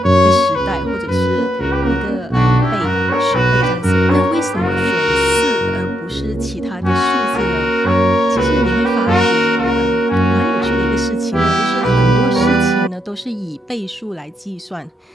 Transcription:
0.04 tuba F#2, cornet C#5
0.33 euphonium A#3, french horn C#4
0.55 tuba C#2, cornet B4
0.83 euphonium A#3, french horn C#4, cornet A#4
1.07 tuba F#2, cornet B4
1.35 euphonium A#3, french horn C#4
1.59 tuba C#2, trumpet F#4, cornet A#4
1.71 trumpet G4, cornet B4
1.83 euphonium A#3, french horn C#4, trumpet F#4, cornet A#4
2.07 euphonium A#3, french horn C#4
2.30 tuba B1, cornet F#4
2.34 trumpet D4
2.58 euphonium B3, french horn D4, cornet G4
2.62 trumpet E4
2.81 tuba F#2, trumpet F#4, cornet A#4
3.09 euphonium B3, french horn D4, trumpet A#4, cornet C#5
3.32 tuba B1, trumpet F#4, cornet B4
3.60 euphonium B3, french horn D4, trumpet G4, cornet B4
3.83 tuba F#2, trumpet F#4, cornet A#4
4.09 euphonium B3, french horn D4, trumpet A#4, cornet C#5
4.31 euphonium B3, french horn D4, trumpet G4, cornet B4
4.54 tuba F#1, trumpet F#4, cornet A#4
4.82 euphonium A#3, french horn C#4
5.06 tuba C#2
5.34 euphonium A#3, french horn C#4
5.59 tuba F#1
5.85 euphonium A#3, french horn C#4
6.10 tuba C#2
6.35 euphonium A#3, french horn C#4
6.58 euphonium A#3, french horn C#4
6.81 tuba F#2, euphonium A#3, french horn C#4, trumpet C#4, cornet F#4
7.33 tuba C#2, trumpet F#4, cornet A#4
7.84 tuba F#2, trumpet A#4, cornet C#5
8.35 tuba C#2, trumpet F#4, cornet B4
8.63 trumpet F#4, cornet A#4
8.84 trumpet G4, cornet B4
9.06 tuba F#2, trumpet F#4, cornet A#4
9.58 tuba C#2, trumpet F#4, cornet A#4
10.09 tuba F#2, trumpet C#4, cornet F#4
10.61 tuba C#2, trumpet F#4, cornet A#4
11.32 tuba E2, euphonium G3, french horn B3, trumpet E4, cornet G4
11.82 tuba B1, trumpet G4, cornet B4
12.34 tuba E2, trumpet B4, cornet D5

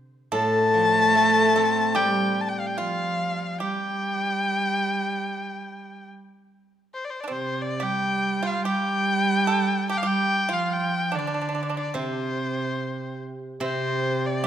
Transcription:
0.32 guzheng A2, cello A3, pipa A4, erhu A5
0.74 guzheng F3
1.15 guzheng A3
1.56 guzheng C4, pipa A4
1.95 guzheng G3, cello G3, pipa G4, erhu G5
2.41 erhu A5
2.49 erhu G5
2.60 erhu F5
2.67 erhu G5
2.77 cello F3, pipa F4, erhu F5
3.60 cello G3, pipa G4, erhu G5
6.94 erhu C5
7.05 erhu D5
7.10 erhu C5
7.21 pipa D4, erhu D5
7.28 cello C3, pipa C4
7.32 erhu C5
7.62 erhu D5
7.80 cello G3, pipa G4, erhu G5
8.43 pipa F4
8.47 erhu F5
8.63 cello G3, pipa G4, erhu G5
9.47 pipa A4
9.89 pipa G4, erhu G5
9.98 erhu F5
10.03 cello G3, pipa G4, erhu G5
10.49 cello F3, pipa F4
10.53 erhu F5
10.73 erhu G5
11.12 cello D3, pipa D4, erhu D5
11.19 pipa D4
11.27 pipa D4
11.34 pipa D4
11.41 pipa D4
11.49 pipa D4
11.55 pipa D4
11.63 pipa D4
11.70 pipa D4
11.77 pipa D4, erhu D5
11.88 erhu D5
11.94 guzheng C3, cello C3, pipa C4, erhu C5
13.60 guzheng C3, cello C3, pipa C4, erhu C5
14.26 erhu D5
14.43 cello G3, pipa G4

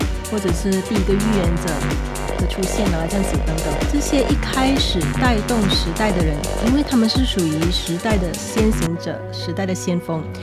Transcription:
Already playing: string section G3 G4 A#4 D5
0.00 kick, snare, closed hi-hat, shaker
0.14 snare, shaker
0.25 closed hi-hat, open hi-hat, shaker
0.38 closed hi-hat, shaker
0.48 wobble bass G1, kick, snare, closed hi-hat, shaker
0.62 shaker
0.72 closed hi-hat, open hi-hat, shaker
0.85 snare, closed hi-hat, shaker
0.96 kick, snare, closed hi-hat, shaker
1.09 fm bass G1, shaker
1.20 snare, closed hi-hat, open hi-hat, shaker
1.32 snare, closed hi-hat, shaker
1.44 fm bass G1, string section F5, kick, closed hi-hat, shaker
1.57 snare, closed hi-hat, shaker
1.68 closed hi-hat, open hi-hat, shaker
1.81 fm bass G1, snare, closed hi-hat, shaker
1.91 kick, snare, closed hi-hat, shaker
2.04 snare, shaker
2.15 closed hi-hat, open hi-hat, shaker
2.28 wobble bass G1, closed hi-hat, shaker
2.38 kick, closed hi-hat, shaker
2.52 shaker
2.63 wobble bass G1, closed hi-hat, open hi-hat, shaker
2.76 snare, shaker
2.86 wobble bass G1, kick, snare, closed hi-hat, shaker
3.00 shaker
3.10 wobble bass G1, closed hi-hat, open hi-hat, shaker
3.24 closed hi-hat, shaker
3.34 kick, closed hi-hat, shaker
3.47 wobble bass G1, snare, closed hi-hat, shaker
3.58 closed hi-hat, open hi-hat, shaker
3.71 wobble bass F1, closed hi-hat, shaker
3.81 kick, snare, closed hi-hat, shaker
3.95 wobble bass G1, snare, shaker
4.05 closed hi-hat, open hi-hat, shaker
4.19 closed hi-hat, shaker
4.29 fm bass F1, kick, snare, closed hi-hat, shaker
4.43 shaker
4.53 wobble bass G1, closed hi-hat, open hi-hat, shaker
4.66 snare, closed hi-hat, shaker
4.77 wobble bass A#1, kick, snare, closed hi-hat, shaker
4.90 shaker
5.01 fm bass G1, closed hi-hat, open hi-hat, shaker
5.14 fm bass G1, closed hi-hat, shaker
5.25 fm bass G1, string section D5, kick, closed hi-hat, ride, shaker
5.38 snare, closed hi-hat, shaker
5.48 closed hi-hat, open hi-hat, ride, shaker
5.61 fm bass G1, snare, closed hi-hat, shaker
5.72 kick, snare, closed hi-hat, ride, shaker
5.84 snare, shaker
5.96 closed hi-hat, open hi-hat, ride, shaker
6.09 wobble bass G1, closed hi-hat, shaker
6.20 kick, closed hi-hat, ride, shaker
6.33 shaker
6.44 wobble bass G1, closed hi-hat, open hi-hat, ride, shaker
6.57 snare, shaker
6.67 wobble bass G1, kick, snare, closed hi-hat, ride, shaker
6.81 shaker
6.91 closed hi-hat, open hi-hat, ride, shaker
7.04 closed hi-hat, shaker
7.15 kick, closed hi-hat, ride, shaker
7.28 snare, closed hi-hat, shaker
7.39 closed hi-hat, open hi-hat, ride, shaker
7.52 closed hi-hat, shaker
7.62 kick, snare, closed hi-hat, ride, shaker
7.76 snare, shaker
7.86 closed hi-hat, open hi-hat, ride, shaker
8.00 closed hi-hat, shaker
8.10 wobble bass G1, kick, snare, closed hi-hat, ride, shaker
8.24 shaker
8.34 closed hi-hat, open hi-hat, ride, shaker
8.47 snare, closed hi-hat, shaker
8.58 kick, snare, closed hi-hat, ride, shaker
8.71 fm bass G1, shaker
8.82 snare, closed hi-hat, open hi-hat, ride, shaker

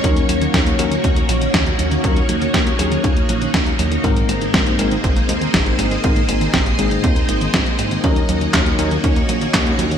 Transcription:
Already playing: string machine A#3 C#4 C#5
0.04 analog synth bass D#2, tine electric piano F#3 C#4 D#4 A#4, synth arpeggio sound C#4, string machine D#4 F#4, kick, closed hi-hat
0.17 synth arpeggio sound A#3, closed hi-hat
0.29 analog synth bass D#2, synth arpeggio sound F#3, closed hi-hat
0.42 synth arpeggio sound D#3, closed hi-hat
0.54 analog synth bass D#2, synth arpeggio sound C#4, kick, snare, closed hi-hat
0.67 synth arpeggio sound A#3, closed hi-hat
0.79 analog synth bass D#2, tine electric piano F#3 C#4 D#4 A#4, synth arpeggio sound F#3, closed hi-hat
0.92 synth arpeggio sound D#3, closed hi-hat
1.04 analog synth bass D#2, synth arpeggio sound C#4, kick, closed hi-hat
1.16 synth arpeggio sound A#3, closed hi-hat
1.29 analog synth bass A#1, synth arpeggio sound F#3, closed hi-hat
1.42 synth arpeggio sound D#3, closed hi-hat
1.54 analog synth bass D#2, synth arpeggio sound C#4, kick, snare, closed hi-hat
1.67 synth arpeggio sound A#3, closed hi-hat
1.79 analog synth bass D#2, synth arpeggio sound F#3, closed hi-hat
1.91 synth arpeggio sound D#3, closed hi-hat
2.04 analog synth bass D#2, tine electric piano F#3 C#4 D#4 A#4, synth arpeggio sound C#4, kick, closed hi-hat
2.16 synth arpeggio sound A#3, closed hi-hat
2.29 analog synth bass D#2, synth arpeggio sound F#3, closed hi-hat
2.41 synth arpeggio sound D#3, closed hi-hat
2.54 analog synth bass D#2, synth arpeggio sound C#4, kick, snare, closed hi-hat
2.66 synth arpeggio sound A#3, closed hi-hat
2.79 analog synth bass D#2, synth arpeggio sound F#3, tine electric piano F#3 C#4 D#4 G#4, closed hi-hat
2.92 synth arpeggio sound D#3, closed hi-hat
3.04 analog synth bass D#2, synth arpeggio sound C#4, kick, closed hi-hat
3.17 synth arpeggio sound A#3, closed hi-hat
3.29 analog synth bass A#1, synth arpeggio sound F#3, closed hi-hat
3.42 synth arpeggio sound D#3, closed hi-hat
3.54 analog synth bass D#2, synth arpeggio sound C#4, kick, snare, closed hi-hat
3.67 synth arpeggio sound A#3, closed hi-hat
3.79 analog synth bass D#2, synth arpeggio sound F#3, closed hi-hat
3.92 synth arpeggio sound D#3, closed hi-hat
4.04 analog synth bass G#1, tine electric piano G#2 G#3 C4 D#4 A#4, synth arpeggio sound C4, string machine C4 G#4 C5, kick, closed hi-hat
4.17 synth arpeggio sound A#3, closed hi-hat
4.29 analog synth bass G#1, synth arpeggio sound G#3, closed hi-hat
4.42 synth arpeggio sound D#3, closed hi-hat
4.54 analog synth bass G#1, synth arpeggio sound C4, kick, snare, closed hi-hat
4.67 synth arpeggio sound A#3, closed hi-hat
4.79 analog synth bass G#1, tine electric piano G#2 G#3 C4 D#4 A#4, synth arpeggio sound G#3, closed hi-hat
4.91 synth arpeggio sound D#3, closed hi-hat
5.04 analog synth bass G#1, synth arpeggio sound C4, kick, closed hi-hat
5.16 synth arpeggio sound A#3, closed hi-hat
5.29 analog synth bass D#2, synth arpeggio sound G#3, closed hi-hat
5.41 synth arpeggio sound D#3, closed hi-hat
5.54 analog synth bass G#1, synth arpeggio sound C4, kick, snare, closed hi-hat
5.66 synth arpeggio sound A#3, closed hi-hat
5.79 analog synth bass G#1, synth arpeggio sound G#3, closed hi-hat
5.91 synth arpeggio sound D#3, closed hi-hat
6.04 analog synth bass G#1, tine electric piano G#2 G#3 C4 D#4 A#4, synth arpeggio sound C4, kick, closed hi-hat
6.16 synth arpeggio sound A#3, closed hi-hat
6.29 analog synth bass G#1, synth arpeggio sound G#3, closed hi-hat
6.41 synth arpeggio sound D#3, closed hi-hat
6.54 analog synth bass G#1, synth arpeggio sound C4, kick, snare, closed hi-hat
6.66 synth arpeggio sound A#3, closed hi-hat
6.79 analog synth bass G#1, tine electric piano G#2 G#3 C4 D#4 G#4, synth arpeggio sound G#3, closed hi-hat
6.91 synth arpeggio sound D#3, closed hi-hat
7.04 analog synth bass D#2, synth arpeggio sound C4, kick, closed hi-hat
7.16 synth arpeggio sound A#3, closed hi-hat
7.29 analog synth bass G#1, synth arpeggio sound G#3, closed hi-hat
7.41 synth arpeggio sound D#3, closed hi-hat
7.54 analog synth bass G#1, synth arpeggio sound C4, kick, snare, closed hi-hat
7.66 synth arpeggio sound A#3, closed hi-hat
7.79 analog synth bass G#1, synth arpeggio sound G#3, closed hi-hat
7.91 synth arpeggio sound D#3, closed hi-hat
8.04 analog synth bass D#2, tine electric piano F#3 C#4 D#4 A#4, string machine A#3 C#4 F#4 C#5, synth arpeggio sound C#4, kick, closed hi-hat
8.16 synth arpeggio sound A#3, closed hi-hat
8.29 analog synth bass D#2, synth arpeggio sound F#3, closed hi-hat
8.41 synth arpeggio sound D#3, closed hi-hat
8.54 analog synth bass D#2, synth arpeggio sound C#4, kick, snare, clap, closed hi-hat
8.66 synth arpeggio sound A#3, closed hi-hat
8.79 analog synth bass D#2, tine electric piano F#3 C#4 D#4 A#4, synth arpeggio sound F#3, closed hi-hat
8.91 synth arpeggio sound D#3, closed hi-hat
9.04 analog synth bass D#2, synth arpeggio sound C#4, kick, closed hi-hat
9.16 synth arpeggio sound A#3, closed hi-hat
9.29 analog synth bass A#1, synth arpeggio sound F#3, closed hi-hat
9.41 synth arpeggio sound D#3, closed hi-hat
9.54 analog synth bass D#2, synth arpeggio sound C#4, kick, snare, clap, closed hi-hat
9.66 synth arpeggio sound A#3, closed hi-hat
9.79 analog synth bass D#2, synth arpeggio sound F#3, closed hi-hat
9.91 synth arpeggio sound D#3, closed hi-hat

